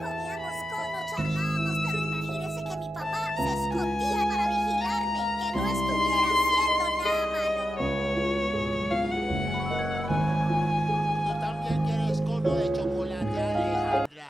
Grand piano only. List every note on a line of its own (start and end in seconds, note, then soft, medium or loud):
0.00 1.13 E2 medium
0.00 1.20 E4 soft
0.00 0.23 G#4 soft
0.00 0.62 E5 soft
0.38 1.02 G#5 soft
0.78 1.18 E5 soft
1.18 3.35 G#1 medium
1.56 2.15 E4 soft
1.93 2.52 G#4 soft
2.29 2.87 E5 soft
2.65 3.24 G#5 soft
3.01 3.38 E5 soft
3.38 5.52 C#2 medium
3.74 4.32 F4 soft
4.10 4.67 G#4 medium
4.45 5.04 F5 medium
4.81 5.41 G#5 medium
5.18 5.56 F5 medium
5.55 7.74 C2 medium
5.91 6.52 D#4 medium
6.30 6.90 G#4 medium
6.67 7.27 D#5 medium
7.04 7.64 G#4 medium
7.42 7.79 D#5 medium
7.79 9.26 C#2 medium
8.16 8.76 F4 medium
8.53 9.14 G#4 medium
8.91 9.30 F4 medium
9.30 10.07 F#1 medium
9.69 10.05 A#4 soft
9.69 10.06 D#5 soft
10.09 11.66 G#1 medium
10.49 11.15 F4 soft
10.88 11.54 G#4 soft
11.30 11.70 F5 soft
11.69 12.45 G#1 medium
12.08 12.43 G#4 soft
12.08 12.44 C5 medium
12.44 14.05 C#2 medium
12.44 12.83 F4 medium
12.44 13.35 G#4 medium
12.44 13.38 C#5 medium
12.84 13.43 F4 soft
13.21 13.79 G#2 soft
13.37 13.56 D#5 medium
13.55 14.05 F4 soft
13.55 13.74 F5 medium
13.75 13.93 F#5 medium
13.92 14.05 C#4 soft
13.92 14.05 G#4 medium
13.92 14.05 C#5 medium
13.92 14.05 F5 medium